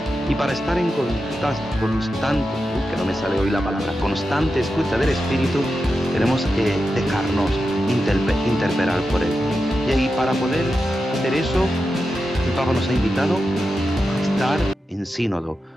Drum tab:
CC |----------------|----------------|----------------|x-x-x-x-x-x-x-x-|
HH |o---o---o---o---|o---o---o---o---|o---o---o---o---|----------------|
SD |----o-------o---|----o-------o---|----o-------o-o-|----o-------o---|
FT |----------------|----------------|---------------o|----------------|
BD |o-o---o---o-----|o-o---o---o-----|o-o---o---o-----|o-------o-----o-|

CC |x-x-x-x-x-x-x-x-|x-x-x-x-x-x-x-x-|x-x-x-x-x-x-x---|x-x-x-x-x-x-x-x-|
HH |----------------|----------------|----------------|----------------|
SD |----o--o----o---|----o-------o---|----o--o----o-o-|----o-------o---|
FT |----------------|----------------|---------------o|----------------|
BD |--------o-----o-|o-------o-----o-|o-------o-------|o-------o-----o-|

CC |x-x-x-x-x-x-x-x-|
HH |----------------|
SD |----o--o----o---|
FT |----------------|
BD |--------o-----o-|